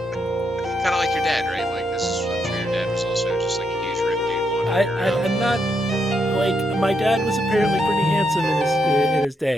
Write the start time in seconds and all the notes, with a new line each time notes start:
Already playing: A#1 F3 F4 C5
0.14 F2 A#4
0.65 F4 A#4 G5
1.13 D4
1.57 F4 A#4 F5
2.01 F2
2.24 D#5
2.44 A#1 D5
2.67 C5
2.86 A#2
3.29 G4 A#4
3.74 D4
4.18 G4 A#4
4.63 A#2
5.05 C2 C5
5.25 D5
5.49 G2
5.89 G4 A#4 D#5
6.11 F5
6.34 D#4
6.74 G4 A#4 G5
7.17 G2 A5
7.57 D#2 G5
7.78 A#5
8.01 D#3
8.39 G4 C5 A5
8.61 G5
8.83 C4